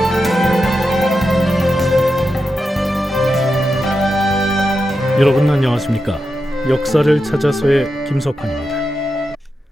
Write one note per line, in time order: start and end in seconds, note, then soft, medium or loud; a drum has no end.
0.00 1.62 G3 medium
0.00 0.10 A4 soft
0.00 0.12 A5 medium
0.10 0.83 G3 medium
0.10 0.27 G5 medium
0.10 0.30 G5 loud
0.10 high woodblock medium
0.27 0.82 G5 loud
0.27 0.52 G5 medium
0.50 0.91 A5 medium
0.85 1.63 G3 medium
0.85 1.06 G5 medium
0.85 1.09 G5 medium
0.85 high woodblock medium
1.04 1.43 E5 medium
1.04 1.47 E5 medium
1.42 1.62 D5 medium
1.42 1.66 D5 medium
1.60 2.17 C3 medium
1.60 2.17 C5 medium
1.60 high woodblock medium
1.64 2.19 C5 medium
2.35 high woodblock medium
3.09 3.84 C3 medium
3.09 3.31 C5 medium
3.09 3.30 C5 medium
3.09 high woodblock medium
3.28 3.50 E5 medium
3.28 3.49 E5 medium
3.48 3.86 D5 medium
3.48 3.87 D5 loud
3.83 3.97 G3 medium
3.83 6.12 G3 medium
3.83 3.95 G5 medium
3.83 3.92 G5 loud
3.83 high woodblock medium
3.91 4.01 E5 medium
3.96 4.93 G3 medium
3.96 4.86 G5 medium
3.96 4.97 G5 loud
4.58 low woodblock medium
4.90 5.00 D5 medium
4.97 5.37 C3 medium
4.97 5.39 C5 medium
4.97 5.40 C5 medium
5.35 6.12 D3 medium
5.35 5.78 D5 medium
5.35 5.79 D5 medium
5.35 high woodblock medium
5.76 6.15 E5 medium
5.76 6.16 E5 medium
6.13 6.88 D3 medium
6.13 6.45 D5 medium
6.13 6.54 D5 medium
6.13 low woodblock soft
6.45 6.53 D5 medium
6.51 6.89 C5 medium
6.51 6.83 C5 medium
6.83 6.90 C5 soft
6.87 7.65 A2 medium
6.87 7.27 A4 medium
6.87 7.19 A4 medium
6.87 high woodblock soft
7.22 7.64 G4 medium
7.22 7.30 A4 soft
7.29 7.68 G4 medium
7.62 8.19 D3 medium
7.62 8.18 D5 medium
7.62 8.20 D5 medium
7.62 low woodblock soft
8.38 9.29 D3 medium
8.38 8.59 D5 medium
8.38 high woodblock medium
8.57 8.94 E5 medium
8.94 9.35 E5 medium
9.14 low woodblock soft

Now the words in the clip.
여러분 안녕하십니까? 역사를 찾아서의 김석환입니다.